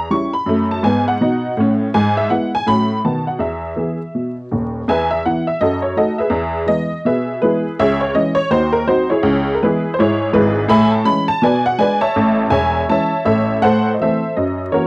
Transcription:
0.10 0.31 G3 soft
0.10 0.31 C#4 soft
0.10 0.32 E4 soft
0.10 0.30 C#6 medium
0.33 0.65 B5 medium
0.46 0.76 F#2 medium
0.46 0.78 A3 medium
0.71 0.83 A5 medium
0.83 1.13 G#2 medium
0.83 1.15 B3 medium
0.83 1.03 G#5 medium
1.08 1.70 F#5 medium
1.21 1.50 B2 medium
1.21 1.51 D#4 medium
1.57 1.87 A2 medium
1.57 1.89 C#4 medium
1.94 2.26 G#2 medium
1.94 2.13 G#5 loud
2.17 2.29 E5 medium
2.30 2.50 G#3 medium
2.30 2.51 B3 medium
2.30 2.51 E4 medium
2.30 2.50 F#5 medium
2.55 2.66 G#5 loud
2.67 2.98 A2 medium
2.67 2.87 F#3 soft
2.67 2.88 C#4 soft
2.67 2.88 F#4 soft
2.67 2.99 B5 loud
3.04 3.36 B2 medium
3.04 3.24 D#3 soft
3.04 3.25 B3 soft
3.04 3.25 F#4 soft
3.04 3.24 A5 medium
3.27 3.39 F#5 medium
3.39 3.71 E2 medium
3.39 4.34 E5 medium
3.76 3.97 E3 soft
3.76 3.97 B3 soft
3.76 3.97 G#4 soft
4.15 4.45 B2 soft
4.51 4.81 D#1 medium
4.51 4.80 D#2 medium
4.88 5.19 E2 medium
4.88 5.10 B4 medium
4.88 5.09 E5 medium
4.88 5.07 G#5 loud
5.11 5.22 E5 medium
5.26 5.45 E3 soft
5.26 5.45 B3 medium
5.26 5.45 E4 soft
5.26 5.44 F#5 medium
5.47 5.59 E5 medium
5.61 5.92 F#2 medium
5.61 5.82 F#4 medium
5.61 5.82 A4 medium
5.61 5.80 D#5 medium
5.82 5.94 C#5 medium
5.96 6.16 A3 soft
5.96 6.17 D#4 soft
5.96 6.18 F#4 medium
5.96 6.18 A4 medium
5.96 6.16 D#5 medium
6.18 6.67 G#4 medium
6.18 6.66 B4 medium
6.18 6.62 E5 medium
6.30 6.62 E2 medium
6.66 6.87 E3 soft
6.66 6.88 G#3 soft
6.66 6.88 B3 soft
6.66 7.00 D#5 medium
7.05 7.36 B2 medium
7.05 7.40 G#4 medium
7.05 7.40 B4 medium
7.05 7.37 E5 medium
7.42 7.62 E3 soft
7.42 7.63 G#3 medium
7.42 7.63 B3 soft
7.42 7.77 E4 medium
7.42 7.77 G#4 medium
7.42 7.73 B4 medium
7.79 8.10 C#2 medium
7.79 8.01 G#4 medium
7.79 7.99 C#5 medium
7.79 7.98 E5 loud
8.01 8.13 C#5 medium
8.15 8.35 E3 medium
8.15 8.35 G#3 soft
8.15 8.35 C#4 medium
8.15 8.34 D#5 medium
8.35 8.48 C#5 loud
8.50 8.82 D#2 medium
8.50 8.73 D#4 medium
8.50 8.73 F#4 medium
8.50 8.71 C5 loud
8.72 8.85 A#4 medium
8.87 9.07 F#3 soft
8.87 9.08 C4 soft
8.87 9.09 D#4 medium
8.87 9.09 F#4 medium
8.87 9.07 C5 medium
9.10 9.53 E4 medium
9.10 9.53 G#4 medium
9.10 9.49 C#5 medium
9.23 9.55 C#2 medium
9.55 9.61 A#4 medium
9.62 9.83 E3 medium
9.62 9.82 G#3 medium
9.62 9.82 B3 soft
9.62 9.92 E4 medium
9.62 9.92 G#4 medium
9.62 9.89 B4 medium
9.94 9.99 C5 medium
9.99 10.30 G#2 medium
9.99 10.33 E4 medium
9.99 10.33 G#4 medium
9.99 10.30 C#5 medium
10.33 10.63 G#1 medium
10.33 10.63 G#2 medium
10.33 10.69 E4 medium
10.33 10.68 G#4 medium
10.33 10.65 B4 medium
10.68 11.00 A2 loud
10.68 10.92 E5 loud
10.68 10.91 G#5 loud
10.68 10.89 B5 loud
10.91 11.04 A5 medium
11.05 11.25 E3 soft
11.05 11.26 G#3 medium
11.05 11.26 C#4 medium
11.05 11.25 B5 loud
11.28 11.41 A5 loud
11.42 11.74 B2 medium
11.42 11.65 B4 medium
11.42 11.65 D5 medium
11.42 11.63 G#5 loud
11.66 11.78 F#5 loud
11.78 11.99 G#3 medium
11.78 11.99 D4 medium
11.78 12.01 B4 medium
11.78 12.01 D5 medium
11.78 11.99 G#5 loud
12.01 12.44 C#5 medium
12.01 12.44 E5 medium
12.01 12.40 A5 loud
12.16 12.46 A1 medium
12.16 12.46 A2 medium
12.46 12.81 E2 medium
12.46 12.53 A5 medium
12.50 12.81 E1 medium
12.50 12.87 C#5 medium
12.50 12.87 E5 medium
12.50 12.83 G#5 loud
12.89 13.10 E3 medium
12.89 13.09 G#3 soft
12.89 13.10 C#4 soft
12.89 13.25 C#5 medium
12.89 13.24 E5 medium
12.89 13.21 A5 loud
13.25 13.55 A1 medium
13.25 13.55 A2 medium
13.25 13.61 A4 medium
13.25 13.61 C#5 medium
13.25 13.57 E5 medium
13.62 13.93 A2 medium
13.62 13.92 A4 medium
13.62 13.93 C5 medium
13.62 13.89 F#5 loud
13.94 13.99 D#5 soft
14.00 14.20 E3 soft
14.00 14.21 A3 medium
14.00 14.21 C4 soft
14.00 14.35 A4 medium
14.00 14.35 C5 medium
14.00 14.32 E5 medium
14.36 14.68 F#2 medium
14.36 14.67 D#5 medium
14.72 14.86 E3 soft
14.72 14.86 A#3 soft
14.72 14.86 C#4 soft
14.72 14.86 F#4 medium
14.72 14.86 A#4 medium
14.72 14.86 C#5 medium

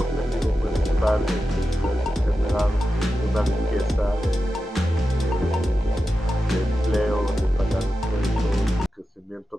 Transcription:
0.00 0.62 E1 medium
0.00 2.12 E4 medium
0.00 2.15 E4 medium
0.00 3.08 G4 medium
0.00 2.12 B4 medium
0.00 2.16 B4 medium
0.00 2.12 F#5 medium
0.00 8.86 G5 medium
0.32 closed hi-hat medium
0.42 kick loud
0.42 closed hi-hat medium
0.64 0.84 E1 loud
0.75 kick loud
0.75 closed hi-hat medium
0.85 0.95 E1 loud
0.85 closed hi-hat medium
0.97 1.17 B1 loud
1.07 closed hi-hat medium
1.07 low woodblock medium
1.19 1.39 G1 loud
1.29 snare loud
1.29 clap medium
1.29 closed hi-hat medium
1.41 1.82 E1 loud
1.51 snare medium
1.62 closed hi-hat medium
1.72 closed hi-hat medium
1.84 2.04 B1 loud
1.84 low woodblock medium
2.06 2.14 E1 medium
2.06 closed hi-hat soft
2.06 low woodblock medium
2.16 2.36 A1 loud
2.16 8.86 A3 medium
2.16 8.86 E4 medium
2.16 8.86 A4 medium
2.16 8.86 C5 medium
2.16 kick loud
2.16 closed hi-hat medium
2.34 2.58 A1 loud
2.34 8.86 A4 medium
2.49 kick loud
2.49 closed hi-hat medium
2.54 8.86 C5 medium
2.59 3.01 A1 loud
2.59 closed hi-hat medium
2.81 closed hi-hat medium
2.81 low woodblock medium
3.03 3.45 B1 loud
3.03 snare loud
3.03 clap medium
3.03 closed hi-hat medium
3.16 8.86 G5 medium
3.36 closed hi-hat medium
3.46 4.10 A1 medium
3.46 closed hi-hat medium
3.80 closed hi-hat soft
3.90 kick loud
3.90 closed hi-hat medium
4.23 kick loud
4.23 closed hi-hat medium
4.33 closed hi-hat medium
4.55 closed hi-hat medium
4.55 low woodblock medium
4.77 4.97 E2 loud
4.77 snare loud
4.77 clap medium
4.77 closed hi-hat medium
4.98 5.40 C2 loud
4.98 snare medium
5.10 closed hi-hat medium
5.20 closed hi-hat medium
5.32 low woodblock medium
5.42 5.62 E2 loud
5.54 closed hi-hat medium
5.54 low woodblock medium
5.64 5.84 A1 loud
5.64 kick loud
5.64 closed hi-hat medium
5.85 6.06 A1 loud
5.97 kick loud
5.97 closed hi-hat medium
6.07 6.49 A1 medium
6.07 closed hi-hat medium
6.29 closed hi-hat medium
6.29 low woodblock medium
6.51 6.93 B1 medium
6.51 snare loud
6.51 clap medium
6.51 closed hi-hat medium
6.84 closed hi-hat medium
6.94 7.58 A1 loud
6.94 closed hi-hat medium
7.28 closed hi-hat medium
7.38 kick loud
7.38 closed hi-hat medium
7.59 7.79 A1 loud
7.71 kick loud
7.71 closed hi-hat medium
7.81 closed hi-hat medium
8.03 8.86 A1 loud
8.03 closed hi-hat medium
8.03 low woodblock medium
8.24 snare medium
8.24 closed hi-hat medium
8.36 snare medium
8.36 low woodblock medium
8.54 snare medium
8.58 closed hi-hat medium
8.68 snare medium
8.68 closed hi-hat medium
8.80 kick medium
8.80 snare medium
8.80 low woodblock medium

